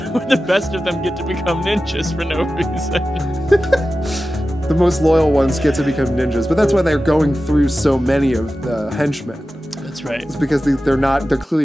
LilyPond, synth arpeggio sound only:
\new Staff \with { instrumentName = "Synth arpeggio sound" } { \clef bass \time 4/4 \key cis \minor \tempo 4 = 105 gis,8 e8 cis,8 gis,8 cis,8 cis8 gis,8 e8 | cis,8 gis,8 cis,8 cis8 gis,8 e8 cis,8 gis,8 | cis,8 cis8 gis,8 e8 cis,8 gis,8 cis,8 cis8 | gis,8 e8 cis,8 gis,8 cis,8 e,8 cis8 gis,8 |
\key gis \minor gis,8 gis8 dis8 b8 gis,8 dis8 gis,8 gis8 | }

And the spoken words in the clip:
where the best of them get to become ninjas for no reason. The most loyal ones get to become ninjas, but that's why they're going through so many of the henchmen. That's right. It's because they- they're not they're clearly